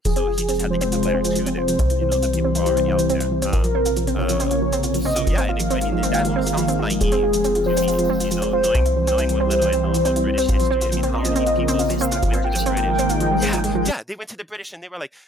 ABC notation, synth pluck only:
X:1
M:4/4
L:1/16
Q:1/4=138
K:Fm
V:1 name="Synth pluck"
F, C F F, C F F, C F F, C F F, C F F, | C =E =E, C E E, C E E, C E E, C E E, C | F F, C F F, C F F, C F F, C F F, C F | F, C F F, C F F, C F F, C F F, C F F, |
F, C F F, C F F, C F F, C F F, C F F, | C =E =E, C E E, C E E, C E E, C E E, C | F F, C F F, C F F, C F F, C F F, C F | F, C F F, C F F, C F F, G, A, F, A, F, G, |]